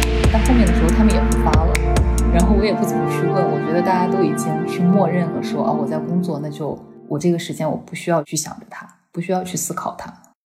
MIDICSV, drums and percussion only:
0, 0, Header, 1, 2, 480
1, 0, Start_track
1, 0, Key_signature, -2, "major"
1, 0, Tempo, 431655
1, 987, Time_signature, 4, 2, 24, 8
1, 9135, End_track
2, 0, Start_track
2, 0, Title_t, "Drums"
2, 26, Note_on_c, 9, 42, 75
2, 32, Note_on_c, 9, 26, 108
2, 137, Note_off_c, 9, 42, 0
2, 143, Note_off_c, 9, 26, 0
2, 264, Note_on_c, 9, 36, 93
2, 268, Note_on_c, 9, 42, 70
2, 376, Note_off_c, 9, 36, 0
2, 379, Note_off_c, 9, 42, 0
2, 507, Note_on_c, 9, 42, 71
2, 618, Note_off_c, 9, 42, 0
2, 745, Note_on_c, 9, 42, 71
2, 856, Note_off_c, 9, 42, 0
2, 987, Note_on_c, 9, 42, 71
2, 1099, Note_off_c, 9, 42, 0
2, 1226, Note_on_c, 9, 42, 71
2, 1338, Note_off_c, 9, 42, 0
2, 1466, Note_on_c, 9, 42, 77
2, 1577, Note_off_c, 9, 42, 0
2, 1706, Note_on_c, 9, 36, 97
2, 1817, Note_off_c, 9, 36, 0
2, 1944, Note_on_c, 9, 42, 75
2, 1950, Note_on_c, 9, 26, 107
2, 2055, Note_off_c, 9, 42, 0
2, 2061, Note_off_c, 9, 26, 0
2, 2185, Note_on_c, 9, 36, 91
2, 2187, Note_on_c, 9, 42, 66
2, 2296, Note_off_c, 9, 36, 0
2, 2298, Note_off_c, 9, 42, 0
2, 2426, Note_on_c, 9, 42, 72
2, 2537, Note_off_c, 9, 42, 0
2, 2666, Note_on_c, 9, 42, 73
2, 2777, Note_off_c, 9, 42, 0
2, 9135, End_track
0, 0, End_of_file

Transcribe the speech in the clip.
但后面的时候，他们也不发了，然后我也不怎么去问。我觉得大家都已经去默认了，说哦，我在工作，那就我这个时间我不需要去想着他，不需要去思考他。